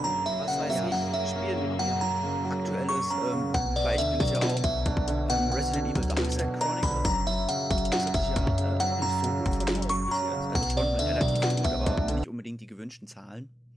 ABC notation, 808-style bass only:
X:1
M:4/4
L:1/16
Q:1/4=137
K:Bm
V:1 name="808-style bass" clef=bass
z16 | z16 | B,,,4 D,,2 B,,4 B,,,2 B,,, B,,,3- | B,,,6 D,,4- D,, z3 B,,,2 |
F,,,4 z2 F,,,2 z2 F,,,2 F,,, F,,3- | F,,6 F,,,6 z4 | B,,,4 D,,2 B,,4 B,,,2 B,,, B,,,3 |]